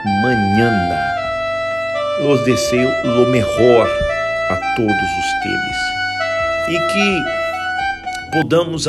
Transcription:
bandoneon
0.06 G5
0.61 F5
1.16 E5
1.95 D5
2.50 D5
2.77 E5
3.04 D5
3.57 E5
3.84 D5
4.09 E5
4.62 G5
4.88 G5
5.41 F#5
6.20 E5
6.74 E5
7.00 F#5
7.26 E5
7.53 F#5
7.78 G5
8.06 F#5
8.32 G5

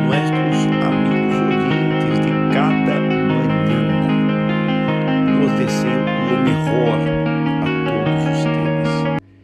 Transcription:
clean electric guitar
Already playing: D#3 G#3
0.12 D#3 F#4
0.33 C4
0.52 G#3
0.72 C4
0.92 G#3
1.11 F#4
1.31 C4
1.51 F#4
1.70 D#3 F#4
1.91 C4
2.11 G#3
2.31 C4
2.50 G#3
2.70 F#4
2.90 C4
3.11 F#4
3.30 D#3
3.50 C4
3.70 G#3
3.89 C4
4.09 G#3
4.29 C4
4.49 F4
4.68 C4
4.88 D#3
5.08 C4
5.28 G#3
5.47 C4
5.67 G#3
5.87 C4
6.07 F4
6.28 C4
6.47 D#3
6.67 C#4
6.86 A#3
7.06 C#4
7.26 A#3
7.46 C#4
7.66 F#4
7.86 C#4
8.06 D#3
8.26 C#4
8.46 A#3
8.65 C#4
8.85 A#3
9.05 C#4

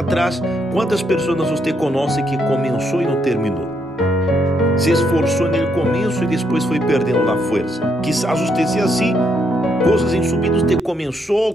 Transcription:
felt piano
0.08 B2 D#5
0.41 F#3 C#5
0.76 B3
1.09 B4
1.42 D#4 D#5
2.07 C#3 F#5
2.39 G#3 E5
2.73 C#4
3.04 G#4
3.36 E4
3.98 F#2 A#4
4.28 C#3 C#5
4.59 A#2 A#4
4.90 B4
5.22 C#4 C#5
5.53 C#5
5.84 B2 B4
6.17 F#3
6.49 B3
6.81 G#4
7.14 D#4 B4
7.82 B2 D#5
7.99 F#3
8.17 B3
8.31 D#4 E5
8.48 B3 F#5
8.68 F#3
8.85 B2
8.98 F#3 E5
9.15 D#5
9.19 B3
9.35 D#4
9.51 B3
9.63 C#5
9.67 F#3
9.80 B4
9.85 E2
9.99 B2
10.15 E3
10.32 G#3
10.44 E3 G#4
10.63 B2

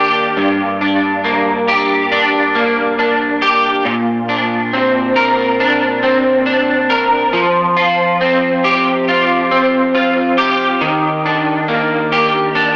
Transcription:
clean electric guitar
Already playing: D#3 A#3 D4 G4
0.37 G2
0.81 D4
1.24 A#3
1.68 G4
2.12 D4
2.55 A#3
2.99 D4
3.42 G4
3.85 A#2
4.29 D4
4.73 C4
5.16 A#4
5.60 D4
6.03 C4
6.46 D4
6.90 A#4
7.33 F3
7.77 F4
8.21 C4
8.64 G4
9.08 F4
9.51 C4
9.95 F4
10.38 G4
10.81 D#3
11.26 D4
11.68 A#3
12.12 G4
12.55 D4

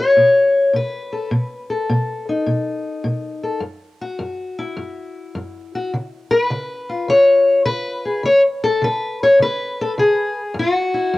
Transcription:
steel-string acoustic guitar
Already playing: B2 A3 F#4
0.00 C#5
0.17 B2
0.73 B2 B4
1.13 A4
1.31 B2
1.70 A4
1.89 B2
2.29 D#4
2.46 B2
3.04 B2
3.43 A4
3.60 F#2
4.01 F#4
4.19 F#2
4.59 E4
4.77 F#2
5.35 F#2
5.75 F#4
5.94 C#3
6.31 B4
6.50 C#3
6.89 F4
7.08 C#3 C#5
7.65 C#3 B4
8.05 G#4
8.23 C#3 C#5
8.64 A4
8.82 C#3 B4
9.23 C#5
9.39 C#3 B4
9.81 A4
9.98 C#3 G#4
10.54 F#2
10.59 F#4
10.94 E4
11.14 F#2

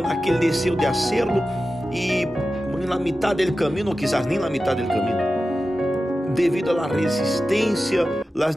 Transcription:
grand piano
Already playing: F#2 C#3 C#4 F#4 F#5 A#5
0.04 C#4 G#5
0.28 B1 B4
0.56 F#2
0.79 D#4 F#4 G#5
1.03 B3 F#5
1.29 B1 F5
1.55 B2
1.82 D#4 G#4
2.09 B3 D#5
2.35 C#2 C#5
2.65 C#3
2.92 C#4 F#4
3.20 A#3
3.48 C#2
3.75 G#2
4.03 C#4 F4 D#5
4.30 G#3 C#5
4.60 F#2 F#5
4.77 A#3
4.90 C#4 F5
5.07 F#4 C#5
5.19 D#5
5.36 A#3
5.50 C#4
5.65 F#4
5.79 C#3 C#5
5.95 A#3
6.09 C#4
6.23 F#4
6.52 A#3
6.63 C#4 A#4
6.78 F#4
6.90 G#2 B4
7.05 B3 D#5
7.19 C#4 C#5
7.34 F4
7.61 B3 A#4
7.75 C#4 B4
7.92 F4
8.05 G#3 C#5

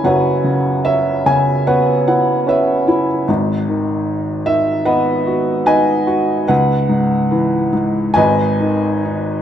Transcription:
felt piano
Already playing: B3 C#4 E4 B4 C#5 F#5 G#5
0.04 F#1 F#2 B4 C#5 F#5
0.44 C#3
0.85 C#4 E5
1.26 C#3 G#5
1.67 B3 B4 C#5 F#5
2.08 E4 F#5
2.47 C#4 B4 C#5 E5
2.88 E4
3.28 G#1 G#2
3.68 D#3
4.46 D#3 E5
4.85 B3 B4 D#5 F#5
5.27 F#4
5.66 D#4 B4 D#5 G#5
6.07 F#4
6.48 C#2 B4 F#5
6.89 G#2
7.31 E3
7.73 G#2
8.14 G#1 G#2 B4 D#5 G#5
8.60 D#3
9.05 D#4

